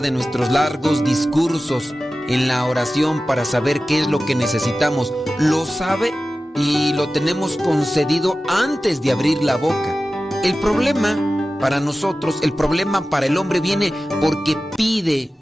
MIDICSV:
0, 0, Header, 1, 3, 480
1, 0, Start_track
1, 0, Key_signature, 1, "major"
1, 0, Tempo, 424028
1, 1653, Time_signature, 12, 3, 24, 8
1, 6927, Tempo, 420757
1, 16782, End_track
2, 0, Start_track
2, 0, Title_t, "Steel-string acoustic guitar"
2, 0, Program_c, 0, 25
2, 0, Note_on_c, 0, 69, 83
2, 229, Note_on_c, 0, 67, 85
2, 243, Note_off_c, 0, 69, 0
2, 291, Note_off_c, 0, 67, 0
2, 468, Note_on_c, 0, 66, 79
2, 697, Note_on_c, 0, 64, 78
2, 706, Note_off_c, 0, 66, 0
2, 761, Note_off_c, 0, 64, 0
2, 959, Note_on_c, 0, 62, 72
2, 1449, Note_off_c, 0, 62, 0
2, 4754, Note_on_c, 0, 71, 91
2, 4997, Note_off_c, 0, 71, 0
2, 5002, Note_on_c, 0, 74, 94
2, 5227, Note_off_c, 0, 74, 0
2, 5232, Note_on_c, 0, 71, 80
2, 5954, Note_off_c, 0, 71, 0
2, 5958, Note_on_c, 0, 69, 94
2, 6024, Note_off_c, 0, 69, 0
2, 6192, Note_on_c, 0, 67, 83
2, 6259, Note_off_c, 0, 67, 0
2, 6429, Note_on_c, 0, 66, 81
2, 6670, Note_on_c, 0, 64, 88
2, 6684, Note_off_c, 0, 66, 0
2, 7180, Note_off_c, 0, 64, 0
2, 7634, Note_on_c, 0, 66, 81
2, 7889, Note_off_c, 0, 66, 0
2, 7897, Note_on_c, 0, 71, 78
2, 8489, Note_off_c, 0, 71, 0
2, 8493, Note_on_c, 0, 69, 67
2, 8546, Note_off_c, 0, 69, 0
2, 8604, Note_on_c, 0, 67, 80
2, 8854, Note_off_c, 0, 67, 0
2, 8858, Note_on_c, 0, 66, 64
2, 9770, Note_off_c, 0, 66, 0
2, 10287, Note_on_c, 0, 71, 86
2, 10760, Note_off_c, 0, 71, 0
2, 10765, Note_on_c, 0, 69, 81
2, 10997, Note_off_c, 0, 69, 0
2, 11002, Note_on_c, 0, 67, 86
2, 11693, Note_off_c, 0, 67, 0
2, 11707, Note_on_c, 0, 67, 87
2, 11954, Note_off_c, 0, 67, 0
2, 11959, Note_on_c, 0, 64, 79
2, 12184, Note_on_c, 0, 62, 75
2, 12212, Note_off_c, 0, 64, 0
2, 12252, Note_off_c, 0, 62, 0
2, 12440, Note_on_c, 0, 62, 73
2, 12947, Note_off_c, 0, 62, 0
2, 16035, Note_on_c, 0, 74, 86
2, 16736, Note_off_c, 0, 74, 0
2, 16740, Note_on_c, 0, 71, 87
2, 16782, Note_off_c, 0, 71, 0
2, 16782, End_track
3, 0, Start_track
3, 0, Title_t, "Kora"
3, 0, Program_c, 1, 46
3, 0, Note_on_c, 1, 43, 74
3, 0, Note_on_c, 1, 59, 78
3, 0, Note_on_c, 1, 67, 60
3, 217, Note_off_c, 1, 59, 0
3, 222, Note_on_c, 1, 59, 81
3, 459, Note_off_c, 1, 67, 0
3, 464, Note_on_c, 1, 67, 60
3, 944, Note_off_c, 1, 59, 0
3, 948, Note_on_c, 1, 59, 76
3, 950, Note_on_c, 1, 76, 65
3, 1187, Note_on_c, 1, 72, 61
3, 1415, Note_off_c, 1, 43, 0
3, 1663, Note_on_c, 1, 50, 71
3, 1902, Note_off_c, 1, 76, 0
3, 1906, Note_on_c, 1, 76, 69
3, 2033, Note_on_c, 1, 78, 64
3, 2101, Note_off_c, 1, 67, 0
3, 2144, Note_off_c, 1, 76, 0
3, 2149, Note_on_c, 1, 76, 62
3, 2270, Note_on_c, 1, 74, 71
3, 2390, Note_off_c, 1, 76, 0
3, 2394, Note_on_c, 1, 66, 77
3, 2394, Note_on_c, 1, 76, 69
3, 2510, Note_off_c, 1, 78, 0
3, 2515, Note_on_c, 1, 78, 61
3, 2531, Note_off_c, 1, 72, 0
3, 2629, Note_on_c, 1, 79, 68
3, 2756, Note_off_c, 1, 78, 0
3, 2760, Note_on_c, 1, 78, 67
3, 2874, Note_off_c, 1, 76, 0
3, 2879, Note_on_c, 1, 76, 74
3, 2999, Note_off_c, 1, 74, 0
3, 3003, Note_on_c, 1, 74, 67
3, 3058, Note_off_c, 1, 59, 0
3, 3112, Note_off_c, 1, 66, 0
3, 3114, Note_on_c, 1, 72, 69
3, 3116, Note_on_c, 1, 66, 88
3, 3184, Note_off_c, 1, 79, 0
3, 3227, Note_off_c, 1, 74, 0
3, 3232, Note_on_c, 1, 74, 66
3, 3345, Note_off_c, 1, 72, 0
3, 3350, Note_on_c, 1, 72, 68
3, 3470, Note_on_c, 1, 71, 67
3, 3588, Note_on_c, 1, 69, 65
3, 3702, Note_off_c, 1, 71, 0
3, 3707, Note_on_c, 1, 71, 65
3, 3775, Note_off_c, 1, 72, 0
3, 3821, Note_off_c, 1, 66, 0
3, 3826, Note_on_c, 1, 66, 82
3, 3828, Note_on_c, 1, 67, 67
3, 3895, Note_off_c, 1, 78, 0
3, 3946, Note_off_c, 1, 66, 0
3, 3951, Note_on_c, 1, 66, 72
3, 4049, Note_off_c, 1, 76, 0
3, 4074, Note_on_c, 1, 64, 66
3, 4184, Note_off_c, 1, 66, 0
3, 4188, Note_on_c, 1, 66, 69
3, 4256, Note_off_c, 1, 67, 0
3, 4307, Note_off_c, 1, 64, 0
3, 4311, Note_on_c, 1, 64, 61
3, 4312, Note_off_c, 1, 50, 0
3, 4427, Note_on_c, 1, 62, 71
3, 4486, Note_off_c, 1, 74, 0
3, 4548, Note_on_c, 1, 43, 80
3, 4616, Note_off_c, 1, 66, 0
3, 5028, Note_on_c, 1, 67, 60
3, 5080, Note_off_c, 1, 69, 0
3, 5099, Note_off_c, 1, 71, 0
3, 5264, Note_on_c, 1, 59, 82
3, 5976, Note_off_c, 1, 59, 0
3, 5981, Note_on_c, 1, 59, 86
3, 6085, Note_off_c, 1, 64, 0
3, 6223, Note_off_c, 1, 67, 0
3, 6228, Note_on_c, 1, 67, 65
3, 6328, Note_off_c, 1, 62, 0
3, 6691, Note_off_c, 1, 59, 0
3, 6695, Note_on_c, 1, 76, 67
3, 6696, Note_on_c, 1, 59, 81
3, 6931, Note_on_c, 1, 72, 63
3, 7199, Note_off_c, 1, 43, 0
3, 7418, Note_on_c, 1, 50, 75
3, 7833, Note_off_c, 1, 67, 0
3, 7872, Note_off_c, 1, 76, 0
3, 7894, Note_on_c, 1, 62, 60
3, 8133, Note_on_c, 1, 66, 77
3, 8286, Note_off_c, 1, 72, 0
3, 8820, Note_off_c, 1, 59, 0
3, 8849, Note_off_c, 1, 66, 0
3, 8853, Note_on_c, 1, 66, 79
3, 9091, Note_off_c, 1, 62, 0
3, 9095, Note_on_c, 1, 62, 62
3, 9574, Note_off_c, 1, 66, 0
3, 9579, Note_on_c, 1, 66, 70
3, 9582, Note_on_c, 1, 71, 63
3, 9822, Note_on_c, 1, 67, 62
3, 10088, Note_off_c, 1, 50, 0
3, 10299, Note_on_c, 1, 43, 75
3, 10368, Note_off_c, 1, 66, 0
3, 10783, Note_on_c, 1, 69, 61
3, 10984, Note_off_c, 1, 71, 0
3, 11008, Note_off_c, 1, 67, 0
3, 11011, Note_off_c, 1, 62, 0
3, 11011, Note_on_c, 1, 59, 80
3, 11013, Note_on_c, 1, 67, 69
3, 11497, Note_on_c, 1, 55, 79
3, 11740, Note_on_c, 1, 74, 68
3, 12199, Note_off_c, 1, 43, 0
3, 12213, Note_on_c, 1, 43, 77
3, 12286, Note_off_c, 1, 69, 0
3, 12443, Note_off_c, 1, 67, 0
3, 12447, Note_on_c, 1, 67, 63
3, 12676, Note_off_c, 1, 43, 0
3, 12689, Note_on_c, 1, 43, 75
3, 12931, Note_off_c, 1, 67, 0
3, 12936, Note_on_c, 1, 67, 61
3, 13004, Note_off_c, 1, 74, 0
3, 13137, Note_off_c, 1, 59, 0
3, 13177, Note_on_c, 1, 50, 79
3, 13227, Note_off_c, 1, 43, 0
3, 13227, Note_off_c, 1, 55, 0
3, 13657, Note_on_c, 1, 64, 63
3, 13895, Note_on_c, 1, 62, 68
3, 13896, Note_on_c, 1, 66, 77
3, 13964, Note_off_c, 1, 67, 0
3, 14365, Note_off_c, 1, 62, 0
3, 14370, Note_on_c, 1, 62, 85
3, 14617, Note_on_c, 1, 69, 71
3, 15089, Note_off_c, 1, 50, 0
3, 15103, Note_on_c, 1, 50, 80
3, 15334, Note_off_c, 1, 62, 0
3, 15338, Note_on_c, 1, 62, 70
3, 15445, Note_off_c, 1, 64, 0
3, 15564, Note_off_c, 1, 66, 0
3, 15566, Note_off_c, 1, 50, 0
3, 15580, Note_on_c, 1, 50, 77
3, 15814, Note_off_c, 1, 62, 0
3, 15818, Note_on_c, 1, 62, 63
3, 16061, Note_on_c, 1, 43, 78
3, 16101, Note_off_c, 1, 50, 0
3, 16121, Note_off_c, 1, 69, 0
3, 16534, Note_on_c, 1, 69, 66
3, 16782, Note_off_c, 1, 43, 0
3, 16782, Note_off_c, 1, 62, 0
3, 16782, Note_off_c, 1, 69, 0
3, 16782, End_track
0, 0, End_of_file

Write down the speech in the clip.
de nuestros largos discursos en la oración para saber qué es lo que necesitamos. Lo sabe y lo tenemos concedido antes de abrir la boca. El problema para nosotros, el problema para el hombre viene porque pide